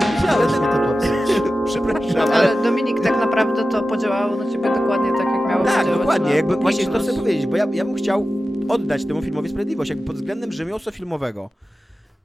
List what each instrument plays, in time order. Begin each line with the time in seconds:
Already playing: tine electric piano G#3 C4 F4 G4 B4 C5 F5
0.00 tine electric piano G#5, snare, closed hi-hat
0.16 tine electric piano F5, kick, closed hi-hat
0.30 tine electric piano A#3 C#4 F4 G#4 C5, closed hi-hat
0.49 kick, closed hi-hat
0.61 tine electric piano A#3 C#4 F4 G#4 C5
2.16 tine electric piano A#3 C#4 F4 G#4 C5
3.06 tine electric piano A#3 C4 E4 G4 C5
4.63 tine electric piano A#3 C4 E4 G4 C5
4.95 tine electric piano C6
5.14 tine electric piano A#5
5.26 tine electric piano G5
5.45 tine electric piano E5
5.50 tine electric piano G#3 C4
5.57 tine electric piano F4 G4
5.65 tine electric piano C5